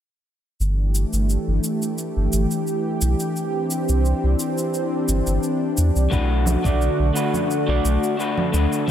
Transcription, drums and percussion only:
0.61 shaker soft
0.95 shaker medium
1.13 shaker soft
1.30 shaker soft
1.64 shaker medium
1.82 shaker soft
1.98 shaker soft
2.33 shaker medium
2.51 shaker soft
2.67 shaker soft
3.01 shaker medium
3.20 shaker soft
3.36 shaker soft
3.70 shaker medium
3.89 shaker soft
4.05 shaker soft
4.39 shaker medium
4.58 shaker soft
4.74 shaker soft
5.09 shaker medium
5.27 shaker soft
5.43 shaker soft
5.77 shaker medium
5.96 shaker soft
6.12 kick loud
6.12 shaker soft
6.46 high conga medium
6.46 shaker medium
6.64 kick loud
6.64 shaker soft
6.82 shaker soft
7.16 shaker medium
7.34 high conga medium
7.34 shaker soft
7.51 shaker soft
7.85 shaker medium
8.04 shaker soft
8.20 shaker soft
8.37 high conga medium
8.54 shaker medium
8.73 shaker soft

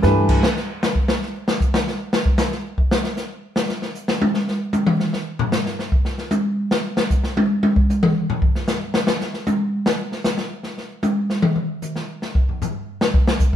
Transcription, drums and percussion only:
0.03 snare medium
0.03 hi-hat pedal soft
0.29 kick medium
0.29 crash medium
0.43 snare loud
0.57 snare soft
0.83 snare medium
0.83 hi-hat pedal medium
0.95 kick medium
1.08 snare loud
1.22 snare soft
1.48 snare loud
1.60 kick medium
1.60 hi-hat pedal soft
1.74 snare loud
1.87 snare medium
2.13 snare loud
2.26 kick medium
2.38 snare medium
2.38 hi-hat pedal medium
2.52 snare soft
2.78 kick medium
2.91 snare loud
3.04 snare medium
3.17 snare soft
3.17 hi-hat pedal soft
3.56 snare loud
3.69 snare medium
3.82 snare soft
3.95 hi-hat pedal soft
4.08 snare medium
4.22 high tom loud
4.34 snare soft
4.48 snare soft
4.73 hi-hat pedal medium
4.73 high tom medium
4.87 mid tom loud
5.00 snare soft
5.13 snare medium
5.39 floor tom loud
5.52 snare loud
5.52 hi-hat pedal medium
5.66 snare soft
5.79 snare soft
5.92 kick medium
6.05 snare soft
6.18 snare soft
6.31 hi-hat pedal soft
6.31 high tom medium
6.71 snare loud
6.97 snare loud
7.10 kick medium
7.10 hi-hat pedal medium
7.24 snare medium
7.37 high tom loud
7.63 high tom loud
7.76 kick medium
7.90 hi-hat pedal medium
7.90 high tom soft
8.03 mid tom loud
8.30 floor tom loud
8.42 kick medium
8.55 snare soft
8.68 snare medium
8.68 hi-hat pedal medium
8.94 snare loud
9.07 snare loud
9.21 snare soft
9.34 snare soft
9.47 hi-hat pedal soft
9.47 high tom medium
9.86 snare loud
10.12 snare soft
10.24 snare loud
10.24 hi-hat pedal medium
10.38 snare medium
10.63 snare soft
10.78 snare soft
11.03 hi-hat pedal soft
11.03 high tom medium
11.30 snare soft
11.42 mid tom loud
11.56 mid tom medium
11.82 hi-hat pedal medium
11.82 mid tom soft
11.96 snare soft
12.22 snare medium
12.35 kick medium
12.49 floor tom soft
12.62 floor tom medium
12.62 hi-hat pedal soft
13.01 snare loud
13.14 kick medium
13.28 snare loud
13.40 kick medium
13.40 hi-hat pedal medium

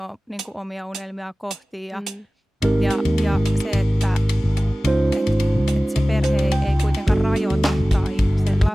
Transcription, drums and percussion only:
0.39 closed hi-hat soft
0.95 closed hi-hat soft
1.51 closed hi-hat soft
2.06 closed hi-hat soft
2.62 ride medium
2.90 hi-hat pedal medium
2.90 ride soft
3.05 ride soft
3.18 ride medium
3.45 hi-hat pedal medium
3.45 ride soft
3.60 ride soft
3.73 ride medium
4.01 hi-hat pedal medium
4.01 ride medium
4.16 ride soft
4.29 ride medium
4.57 hi-hat pedal medium
4.57 ride soft
4.85 ride medium
5.12 hi-hat pedal medium
5.12 ride soft
5.27 ride soft
5.40 ride medium
5.68 hi-hat pedal medium
5.68 ride soft
5.96 ride medium
6.24 hi-hat pedal medium
6.24 ride soft
6.39 ride soft
6.51 ride medium
6.79 hi-hat pedal medium
6.79 ride soft
6.94 ride soft
7.08 kick medium
7.08 ride medium
7.36 hi-hat pedal medium
7.36 ride soft
7.50 ride soft
7.63 snare medium
7.63 ride medium
7.91 kick medium
7.91 hi-hat pedal medium
7.91 ride soft
8.06 ride soft
8.19 kick medium
8.19 ride medium
8.46 hi-hat pedal medium
8.46 ride soft
8.61 kick medium
8.61 ride soft

